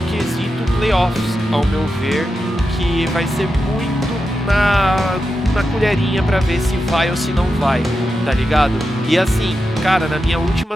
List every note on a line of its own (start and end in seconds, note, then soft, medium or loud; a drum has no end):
0.00 0.19 E2 medium
0.00 0.17 A2 medium
0.00 0.17 F#3 medium
0.19 0.41 A2 medium
0.19 0.66 B2 medium
0.19 0.41 E3 loud
0.19 snare loud
0.19 open hi-hat medium
0.43 0.65 A2 medium
0.43 0.65 E3 medium
0.43 open hi-hat medium
0.66 0.88 A#2 medium
0.66 1.14 A#2 medium
0.66 0.89 F3 medium
0.66 kick loud
0.66 open hi-hat medium
0.90 1.12 A#2 medium
0.90 1.12 F3 medium
0.90 kick medium
0.90 open hi-hat medium
1.14 1.62 A2 medium
1.14 1.36 A#2 medium
1.14 1.36 F3 medium
1.14 snare loud
1.14 open hi-hat medium
1.39 1.60 A#2 medium
1.39 1.61 F3 medium
1.39 open hi-hat medium
1.62 2.09 G2 medium
1.62 1.84 A#2 medium
1.62 1.85 G3 medium
1.62 kick loud
1.62 open hi-hat medium
1.86 2.08 A#2 medium
1.86 2.09 G3 medium
1.86 open hi-hat medium
2.11 2.58 F#2 medium
2.11 2.32 A#2 medium
2.11 2.32 F3 medium
2.11 snare loud
2.11 open hi-hat medium
2.34 2.56 A#2 medium
2.34 2.56 F3 medium
2.34 open hi-hat medium
2.58 2.80 E2 medium
2.58 2.81 E2 medium
2.58 2.80 B2 medium
2.58 kick loud
2.58 open hi-hat medium
2.82 3.04 E2 medium
2.82 3.04 B2 medium
2.82 muted fingered electric bass stroke soft
2.82 kick medium
2.82 open hi-hat soft
3.06 3.54 D2 medium
3.06 3.28 E2 medium
3.06 3.28 B2 medium
3.06 snare loud
3.06 open hi-hat medium
3.30 3.52 E2 medium
3.30 3.52 B2 medium
3.30 open hi-hat medium
3.54 4.01 C#2 medium
3.54 3.76 E2 medium
3.54 3.76 C#3 medium
3.54 kick loud
3.54 open hi-hat medium
3.79 4.00 E2 medium
3.79 4.00 C#3 medium
3.79 open hi-hat medium
4.02 4.50 B1 medium
4.02 4.24 E2 medium
4.02 4.24 B2 medium
4.02 snare loud
4.02 open hi-hat medium
4.26 4.48 E2 medium
4.26 4.48 B2 medium
4.26 open hi-hat medium
4.49 4.96 G#1 medium
4.49 4.72 E2 medium
4.49 4.72 B2 medium
4.49 kick loud
4.49 open hi-hat medium
4.74 4.96 E2 medium
4.74 4.96 B2 medium
4.74 kick medium
4.74 open hi-hat medium
4.97 5.45 F#1 medium
4.97 5.19 E2 medium
4.97 5.20 B2 medium
4.97 snare loud
4.97 open hi-hat medium
5.22 5.43 E2 medium
5.22 5.43 B2 medium
5.22 open hi-hat medium
5.46 5.93 G#1 medium
5.46 5.67 E2 medium
5.46 5.67 C#3 medium
5.46 kick loud
5.46 snare medium
5.58 snare medium
5.70 5.92 E2 medium
5.70 5.92 C#3 medium
5.81 high tom medium
5.93 6.40 A1 medium
5.93 6.15 E2 medium
5.93 6.16 B2 medium
5.93 mid tom medium
6.18 6.39 E2 medium
6.18 6.39 B2 medium
6.18 floor tom medium
6.28 floor tom medium
6.41 6.88 B1 medium
6.41 6.63 B2 medium
6.41 6.64 F#3 medium
6.41 kick loud
6.41 open hi-hat medium
6.41 splash medium
6.65 6.87 B2 medium
6.65 6.87 F#3 medium
6.65 kick medium
6.65 open hi-hat medium
6.88 7.36 C#2 medium
6.88 7.11 B2 medium
6.88 7.11 F#3 medium
6.88 snare loud
6.88 open hi-hat medium
7.13 7.34 B2 medium
7.13 7.35 F#3 medium
7.13 open hi-hat medium
7.36 7.83 D#2 medium
7.36 7.58 B2 medium
7.36 7.58 G#3 medium
7.36 kick loud
7.36 open hi-hat medium
7.60 7.82 B2 medium
7.60 7.83 G#3 medium
7.60 open hi-hat medium
7.84 8.32 A#2 medium
7.84 8.06 B2 medium
7.84 8.06 F#3 loud
7.84 snare loud
7.84 open hi-hat medium
8.08 8.30 B2 medium
8.08 8.30 F#3 medium
8.08 open hi-hat soft
8.30 8.53 A2 medium
8.30 8.79 A2 medium
8.30 8.53 E3 medium
8.30 kick loud
8.30 open hi-hat medium
8.55 8.77 A2 medium
8.55 8.77 E3 medium
8.55 kick medium
8.55 open hi-hat medium
8.79 9.01 A2 medium
8.79 9.27 B2 medium
8.79 9.02 E3 medium
8.79 snare loud
8.79 open hi-hat medium
9.03 9.25 A2 medium
9.03 9.26 E3 medium
9.03 open hi-hat medium
9.27 9.49 A2 medium
9.27 9.75 A2 medium
9.27 9.49 F#3 medium
9.27 kick loud
9.27 open hi-hat medium
9.51 9.73 A2 medium
9.51 9.73 F#3 medium
9.51 open hi-hat medium
9.75 10.23 D2 medium
9.75 9.97 A2 medium
9.75 9.97 E3 medium
9.75 snare loud
9.75 open hi-hat medium
9.99 10.21 A2 medium
9.99 10.21 E3 medium
9.99 open hi-hat medium
10.24 10.63 E2 medium
10.24 10.45 E2 medium
10.24 10.46 B2 medium
10.24 kick loud
10.24 open hi-hat medium
10.47 10.63 E2 medium
10.47 10.63 B2 medium
10.47 kick medium
10.47 open hi-hat soft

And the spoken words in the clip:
quesito playoffs, ao meu ver, que vai ser muito na, na colherinha para ver se vai ou se não vai, tá ligado? E assim, cara, na minha última